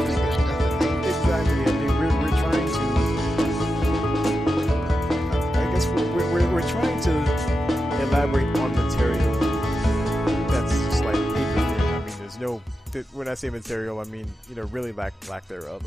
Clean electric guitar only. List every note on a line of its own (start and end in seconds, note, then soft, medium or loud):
0.00 1.25 E3 medium
0.00 1.29 B3 medium
0.00 0.38 D4 medium
0.00 0.17 A4 medium
0.17 0.60 A4 medium
0.39 0.80 D4 medium
0.60 1.03 A4 medium
0.82 1.29 D4 medium
1.03 1.89 A4 medium
1.25 2.96 E3 medium
1.47 3.17 A3 medium
1.68 2.10 C#4 medium
1.89 2.31 G#4 medium
2.10 2.21 B3 medium
2.21 2.52 C#4 medium
2.32 2.42 F#4 medium
2.42 2.73 G#4 medium
2.54 3.38 C#4 medium
2.75 3.59 G#4 medium
2.96 4.68 E3 medium
3.18 4.89 A3 medium
3.39 3.81 C#4 medium
3.60 4.02 G#4 medium
3.82 4.24 C#4 medium
4.04 4.46 G#4 medium
4.26 4.73 C#4 medium
4.47 4.73 G#4 medium
4.68 6.40 E3 medium
4.90 5.53 B3 medium
5.11 5.74 D4 medium
5.33 5.97 A4 medium
5.54 6.18 B3 medium
5.76 6.82 D4 soft
5.97 7.04 A4 medium
6.19 6.60 B3 medium
6.41 8.12 E3 medium
6.62 7.25 B3 medium
6.84 7.47 D4 medium
7.05 7.69 A4 medium
7.27 7.89 B3 medium
7.48 8.17 D4 medium
7.69 8.77 A4 medium
7.91 8.17 B3 medium
8.12 9.84 E3 medium
8.34 8.97 A3 medium
8.55 9.19 C#4 medium
8.77 9.41 G#4 medium
8.98 9.61 A3 medium
9.20 10.26 C#4 medium
9.41 10.49 G#4 medium
9.63 10.05 A3 medium
9.84 11.56 E3 medium
10.06 10.70 A3 medium
10.28 10.92 C#4 medium
10.50 11.13 G#4 medium
10.71 11.34 A3 medium
10.93 11.03 B3 medium
11.03 11.58 C#4 soft
11.14 11.58 G#4 medium
11.35 11.57 A3 medium
11.56 11.70 E3 medium
11.56 11.70 B3 medium
11.56 11.71 E4 loud
11.56 11.71 G#4 medium
11.78 11.96 E3 medium
11.78 11.96 B3 medium
11.78 11.97 E4 medium
11.78 11.97 G#4 medium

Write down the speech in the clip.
thing there's is- nothing there. Exactly. I mean, we're we're trying to. I- guess we're we're we're trying to elaborate on material that's just like paper thin. I mean, there's no. When I say material, I mean you know really lack lack thereof.